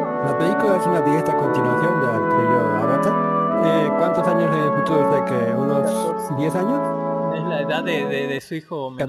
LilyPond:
<<
  \new Staff \with { instrumentName = "Cornet" } { \time 3/4 \key e \mixolydian \tempo 4 = 87 fis'4 a'4 b'4 | b'4 d''4 e''4 | cis''4 a'8 r8 gis'8 a'8 | e'2~ e'8 r8 | }
  \new Staff \with { instrumentName = "Flugelhorn" } { \time 3/4 \key e \mixolydian d'4 d'4 fis'4 | e'2 e'8 d'8 | cis'4 cis'4. r8 | cis'2 b8 r8 | }
  \new Staff \with { instrumentName = "French horn" } { \time 3/4 \key e \mixolydian b8 cis'8 d'8 fis'8 dis'8 fis'8 | e'8 d'8 cis'8 b8 cis'8 b8 | a4 cis'8 a4 r8 | cis'2 b4 | }
  \new Staff \with { instrumentName = "Euphonium" } { \time 3/4 \key e \mixolydian a4 a4 a4 | gis2 gis4 | a4 a4. r8 | a2 gis8 r8 | }
  \new Staff \with { instrumentName = "Tuba" } { \clef bass \time 3/4 \key e \mixolydian d,2 dis,4 | e,2 gis,4 | fis,2~ fis,8 r8 | e,2 e,8 r8 | }
>>